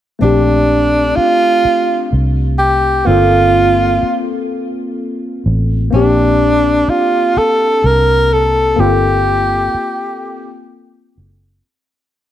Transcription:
0.19 fingered electric bass A#1, tine electric piano A3 C4 D4, tenor saxophone D4
0.24 tine electric piano G4
1.16 tenor saxophone F4, muted fingered electric bass stroke
1.65 muted fingered electric bass stroke
2.13 fingered electric bass C2
2.59 tenor saxophone G4
3.05 fingered electric bass G1, tine electric piano A#3 C4 F4, tenor saxophone F4
3.10 tine electric piano A4
4.03 muted fingered electric bass stroke
5.46 fingered electric bass A1
5.91 fingered electric bass A#1, tine electric piano A#3 C4 D4, tenor saxophone D4
5.96 tine electric piano G4
6.88 tenor saxophone F4, muted fingered electric bass stroke
7.37 tenor saxophone A4, muted fingered electric bass stroke
7.84 fingered electric bass C2, tenor saxophone A#4
8.33 tenor saxophone A4
8.76 fingered electric bass G1, tine electric piano A#3 C4 F4
8.80 tenor saxophone G4, tine electric piano A4
9.74 muted fingered electric bass stroke
11.18 fingered electric bass F#1

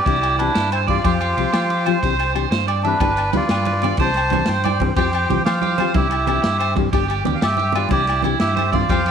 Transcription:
Already playing: melodica G4 D5
0.06 fingered electric bass C2, nylon-string guitar E3 C4 D4 G4, clean electric guitar E4, kick, ride
0.21 clean electric guitar E4, ride, low agogo
0.38 nylon-string guitar E3 C4 D4 G4, melodica D4 B4, clean electric guitar E4, ride, low agogo
0.54 fingered electric bass G2, clean electric guitar E4, snare, ride
0.72 melodica E4 C5, clean electric guitar C5, ride, low agogo
0.87 nylon-string guitar E3 C4 D4 G4, melodica F4 D5, clean electric guitar D5, kick, ride
1.04 fingered electric bass F2, nylon-string guitar F3 F4 G4, melodica F4 C5, clean electric guitar G4, muted nylon-string guitar stroke, kick, ride, low agogo
1.21 clean electric guitar G4, ride, low agogo
1.37 fingered electric bass C2, nylon-string guitar F3 C4 G4, clean electric guitar G4, ride
1.52 fingered electric bass F3, clean electric guitar G4, snare, ride, low agogo
1.70 clean electric guitar G4, ride
1.86 nylon-string guitar F3 C4 F4 G4, clean electric guitar C5, ride, low agogo
2.02 fingered electric bass C2, nylon-string guitar E3 C4 D4 G4, clean electric guitar C5, kick, ride
2.19 clean electric guitar C5, ride, low agogo
2.34 nylon-string guitar E3 C4 D4 G4, clean electric guitar C5, ride, low agogo
2.51 fingered electric bass G2, clean electric guitar C5, snare, ride
2.68 clean electric guitar D5, ride, low agogo
2.83 nylon-string guitar E3 C4 D4 G4, melodica D4 B4, clean electric guitar E5, ride
3.00 fingered electric bass G1, nylon-string guitar B3 D4 G4, clean electric guitar B4, kick, ride, high conga, low agogo
3.16 clean electric guitar B4, ride, low agogo
3.33 fingered electric bass D2, nylon-string guitar B3 D4 G4, melodica F4, clean electric guitar B4, ride, high conga, low conga
3.37 melodica D5
3.49 fingered electric bass G2, clean electric guitar B4, snare, ride, low agogo
3.60 low conga
3.65 clean electric guitar B4, ride, high conga
3.75 low conga
3.82 nylon-string guitar B3 D4 G4, clean electric guitar D5, ride, low conga, low agogo
3.97 fingered electric bass C2, nylon-string guitar E3 C4 D4 G4, clean electric guitar C5, melodica C5 A5, kick, ride, high conga, low conga
4.14 clean electric guitar C5, snare, ride, low agogo
4.30 nylon-string guitar E3 C4 D4 G4, clean electric guitar C5, ride, high conga, low conga, low agogo
4.46 fingered electric bass G2, melodica C5 G5, clean electric guitar C5, snare, ride
4.64 clean electric guitar D5, ride, high conga, low agogo
4.80 nylon-string guitar E3 C4 D4 G4, kick, ride, low conga
4.96 fingered electric bass F2, nylon-string guitar F3 C4 F4 G4, clean electric guitar G4, melodica C5 G5, kick, ride, high conga, low agogo
5.13 clean electric guitar G4, ride, low agogo
5.28 fingered electric bass C2, nylon-string guitar F3 C4 F4 G4, clean electric guitar G4, ride, high conga, low conga
5.45 fingered electric bass F3, clean electric guitar G4, melodica C5 F5, snare, ride, low agogo
5.54 low conga
5.62 clean electric guitar G4, ride, high conga
5.78 nylon-string guitar F3 C4 F4 G4, clean electric guitar C5, ride, low conga, low agogo
5.94 fingered electric bass C2, nylon-string guitar E3 C4 D4 G4, clean electric guitar E4, melodica G4 E5, kick, ride, high conga, low conga
6.10 clean electric guitar E4, ride, low agogo
6.27 nylon-string guitar E3 C4 D4 G4, clean electric guitar E4, ride, low conga, low agogo
6.42 fingered electric bass G2, clean electric guitar E4, snare, ride
6.59 clean electric guitar C5, ride, low agogo
6.76 nylon-string guitar E3 C4 D4 G4, muted clean electric guitar stroke, kick, ride, low conga
6.92 fingered electric bass G1, nylon-string guitar B3 D4 G4, clean electric guitar G4, kick, ride, high conga, low agogo
7.08 clean electric guitar G4, ride, low agogo
7.24 fingered electric bass D2, nylon-string guitar B3 D4, clean electric guitar G4, ride, high conga, low conga
7.35 melodica F5
7.41 fingered electric bass G2, clean electric guitar G4, melodica G4 E5, snare, ride, low agogo
7.51 low conga
7.57 clean electric guitar G4, ride, high conga
7.65 low conga
7.72 nylon-string guitar B3 D4, melodica F4 D5, clean electric guitar B4, ride, low conga, low agogo
7.77 nylon-string guitar G4
7.89 fingered electric bass C2, nylon-string guitar E3 C4 D4 G4, clean electric guitar E4, melodica G4 D5, kick, ride, high conga, low conga
8.07 clean electric guitar E4, snare, ride, low agogo
8.22 nylon-string guitar E3 C4 D4 G4, clean electric guitar E4, ride, high conga, low conga, low agogo
8.40 fingered electric bass G2, clean electric guitar E4, melodica G4 E5, snare, ride
8.56 clean electric guitar C5, ride, high conga, low agogo
8.72 nylon-string guitar E3 C4 D4 G4, melodica F4 D5, clean electric guitar D5, kick, ride, low conga
8.89 fingered electric bass F2, nylon-string guitar F3 C4 F4 G4, clean electric guitar G4, melodica C5 F5, kick, ride, high conga, low conga, low agogo
9.06 clean electric guitar G4, ride, low conga

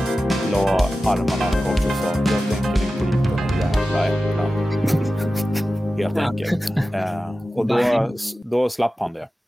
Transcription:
Already playing: analog synth pad C3 E3 A#3 G4, tine electric piano A#3 E4 G4 C5 G5
0.06 clean electric guitar A#3 E4 G4 C5, closed hi-hat
0.18 slap bass C2, muted clean electric guitar stroke, closed hi-hat
0.30 clean electric guitar A#3 E4 G4 C5, snare
0.43 muted clean electric guitar stroke, closed hi-hat
0.54 slap bass A#1, muted clean electric guitar stroke, closed hi-hat
0.67 clean electric guitar A#3 E4 G4 C5, closed hi-hat
0.79 muted clean electric guitar stroke, kick, closed hi-hat
0.91 muted clean electric guitar stroke, closed hi-hat
1.03 slap bass A#1, closed hi-hat
1.16 muted clean electric guitar stroke, closed hi-hat
1.28 slap bass C2, muted clean electric guitar stroke, snare
1.41 clean electric guitar A#3 E4 G4 C5, closed hi-hat
1.51 slap bass C#2, analog synth pad C#3 G#3 F4, tine electric piano G#3 C#4 F4 C5, kick, closed hi-hat
1.65 muted clean electric guitar stroke, closed hi-hat
1.77 muted clean electric guitar stroke, kick, closed hi-hat
1.89 clean electric guitar C4 F4 G#4 C5, closed hi-hat
2.02 clean electric guitar C4 F4 G#4 C5, closed hi-hat
2.14 slap bass C#2, muted clean electric guitar stroke, closed hi-hat
2.26 clean electric guitar C4 F4 G#4 C5, snare
2.38 muted clean electric guitar stroke, closed hi-hat
2.50 slap bass C2, muted clean electric guitar stroke, closed hi-hat
2.63 clean electric guitar C4 F4 G#4 C5, closed hi-hat
2.75 muted clean electric guitar stroke, kick, snare
2.89 muted clean electric guitar stroke
3.00 slap bass C2, high tom
3.12 muted clean electric guitar stroke, high tom
3.25 slap bass C#2, muted clean electric guitar stroke, mid tom
3.38 clean electric guitar C4 F4 G#4 C5
3.49 slap bass G1, clean electric guitar C4 F4 G#4 C5, floor tom
3.62 muted clean electric guitar stroke, floor tom
3.72 slap bass G#1, analog synth pad D#3 G#3 C4 G4, tine electric piano G#3 D#4 G4, clean electric guitar G#3 D#4, kick, crash
3.77 clean electric guitar G4 C5, tine electric piano C5

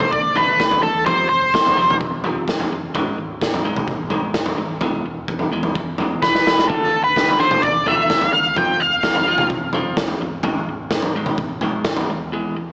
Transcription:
Already playing: clean electric guitar D3 A3 D4, lead electric guitar C5
0.00 floor tom, mid tom
0.11 picked electric bass D2, clean electric guitar D3 A3, lead electric guitar D5, kick
0.36 picked electric bass D2, clean electric guitar D3 A3 D4, lead electric guitar B4, floor tom
0.59 picked electric bass D2, clean electric guitar D3 A3, kick, snare
0.71 floor tom
0.83 picked electric bass E2, clean electric guitar D3 A3, lead electric guitar A4
1.06 picked electric bass F1, clean electric guitar F2 C3 F3, lead electric guitar C5, kick, floor tom
1.29 picked electric bass F1, clean electric guitar F2 C3, lead electric guitar C5
1.54 picked electric bass F1, clean electric guitar F2 C3, kick, snare
1.66 floor tom
1.76 picked electric bass F1, clean electric guitar F2 C3 F3
1.90 floor tom, mid tom
2.01 clean electric guitar F2 C3, picked electric bass F2, kick
2.24 picked electric bass F1, clean electric guitar F2 C3 F3, floor tom
2.48 picked electric bass F1, clean electric guitar F2 C3, kick, snare
2.60 floor tom
2.72 picked electric bass F1, clean electric guitar F2 C3
2.94 picked electric bass G#1, clean electric guitar G#2 D#3 G#3, kick, floor tom
3.18 picked electric bass G#1, clean electric guitar G#2 D#3
3.41 picked electric bass G#1, clean electric guitar G#2 D#3, kick, snare
3.54 floor tom
3.64 clean electric guitar G#2 D#3 G#3
3.76 floor tom, mid tom
3.87 picked electric bass G#1, clean electric guitar G#2 D#3, kick
4.10 picked electric bass G#1, clean electric guitar G#2 D#3 G#3, floor tom
4.34 picked electric bass G#1, clean electric guitar G#2 D#3, kick, snare
4.46 floor tom
4.58 picked electric bass G#1, clean electric guitar G#2 D#3
4.81 picked electric bass E1, clean electric guitar E2 E3 G#3, kick, floor tom
5.05 picked electric bass E1, clean electric guitar E2 E3
5.28 picked electric bass E1, clean electric guitar E2 E3, kick
5.39 floor tom
5.52 picked electric bass E1, clean electric guitar E2 E3 G#3
5.63 floor tom
5.75 picked electric bass E2, clean electric guitar E2 E3, kick
5.98 picked electric bass E1, clean electric guitar E2 E3 G#3, floor tom
6.22 picked electric bass E1, clean electric guitar E2 E3, lead electric guitar B4, kick, snare
6.35 snare
6.46 picked electric bass E1, clean electric guitar E2 E3, snare
6.59 snare
6.69 picked electric bass D2, clean electric guitar D3 D4 F4, lead electric guitar A4, kick, floor tom
6.92 picked electric bass D2, clean electric guitar D3 D4
7.04 lead electric guitar B4
7.16 picked electric bass D2, clean electric guitar D3 D4, kick, snare
7.28 floor tom
7.40 clean electric guitar D3 D4 F4, lead electric guitar C5
7.51 floor tom, mid tom
7.62 picked electric bass D2, clean electric guitar D3 D4, lead electric guitar D5, kick
7.86 picked electric bass D2, clean electric guitar D3 D4 F4, lead electric guitar E5, floor tom
8.10 picked electric bass D2, clean electric guitar D3 D4, kick, snare
8.21 floor tom
8.33 picked electric bass D2, clean electric guitar D3 D4, lead electric guitar F5
8.56 picked electric bass F1, clean electric guitar F3 C4 F4, lead electric guitar G5, kick, floor tom
8.80 picked electric bass F1, clean electric guitar F3 C4, lead electric guitar F5
9.03 picked electric bass F1, clean electric guitar F3 C4, kick, snare
9.15 floor tom
9.26 picked electric bass F1, clean electric guitar F3 C4 F4
9.38 floor tom, mid tom
9.50 picked electric bass F2, clean electric guitar F3 C4, kick
9.73 picked electric bass F1, clean electric guitar F3 C4 F4, floor tom
9.97 picked electric bass F1, clean electric guitar F3 C4, kick, snare
10.08 floor tom
10.21 picked electric bass G1, clean electric guitar F3 C4
10.43 picked electric bass G#1, clean electric guitar G#2 D#3 G#3, kick, floor tom
10.68 picked electric bass G#1, clean electric guitar G#2 D#3
10.91 picked electric bass G#1, clean electric guitar G#2 D#3, kick, snare
11.03 floor tom
11.15 clean electric guitar G#2 D#3 G#3
11.26 floor tom, mid tom
11.38 picked electric bass G#1, clean electric guitar G#2 D#3, kick
11.61 picked electric bass G#1, clean electric guitar G#2 D#3 G#3, floor tom
11.85 picked electric bass G#1, clean electric guitar G#2 D#3, kick, snare
11.97 floor tom
12.09 picked electric bass D#2, clean electric guitar G#2 D#3
12.32 clean electric guitar E2 E3 G#3
12.57 clean electric guitar E2 E3

